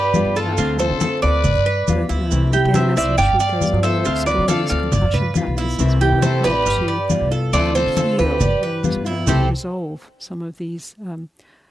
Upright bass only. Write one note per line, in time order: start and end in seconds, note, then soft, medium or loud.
0.00 0.23 G2 medium
0.25 0.56 G2 loud
0.58 0.89 D2 loud
0.91 1.21 D3 medium
1.23 1.44 D2 loud
1.44 1.57 G1 medium
1.56 1.86 G2 medium
1.88 2.08 E2 medium
2.10 2.29 D2 medium
2.31 2.62 C2 loud
2.64 2.95 C3 medium
2.97 3.18 C2 medium
3.19 3.31 G1 loud
3.29 3.71 G2 medium
3.73 4.04 G2 loud
4.06 4.36 D2 loud
4.38 4.69 D3 loud
4.71 4.91 D2 medium
4.92 5.05 G1 loud
5.03 5.44 G2 medium
5.47 5.78 B1 loud
5.79 6.10 C2 loud
6.12 6.43 C3 loud
6.44 6.65 A1 loud
6.66 6.78 G1 loud
6.77 7.18 G2 medium
7.20 7.51 C2 medium
7.53 7.84 D2 loud
7.86 8.17 D3 loud
8.19 8.40 D2 loud
8.41 8.53 G1 loud
8.51 8.93 G2 medium
8.95 9.26 G2 medium
9.27 9.48 C2 loud